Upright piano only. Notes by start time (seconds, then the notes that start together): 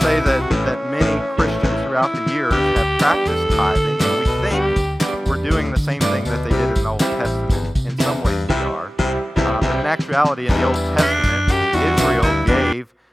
0.50 E3 A3 C#4 E4
1.00 E3 A3 C#4
1.08 E4
1.39 E3 A3 C#4
1.46 E4
1.64 E3 A3 C#4
1.71 E4
2.51 G3 B3 D4 G4
3.00 G3 B3 D4 G4
4.50 G3 B3 D4 G4
5.00 G3 B3 D4 F#4
5.08 G4
6.50 G3 C4 E4 G4
7.00 G3 C4 E4 G4
8.50 G3 C4 E4 G4
8.99 G3 C4 E4
9.07 G4
9.36 G3 C4 E4
9.44 G4
9.61 G3 C4 E4
9.69 G4
10.49 E3 G3 B3 D4 D#4
10.57 E4
11.73 E3 G3 B3 D4 E4
12.47 E3 G3 B3 D4 F#4
12.55 G4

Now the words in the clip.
say that, that many Christians throughout the years have practiced tithing, and we think we're doing the same thing that they did in the Old Testament. In some ways, we are. Uh, but in actuality, in the Old Testament, Israel gave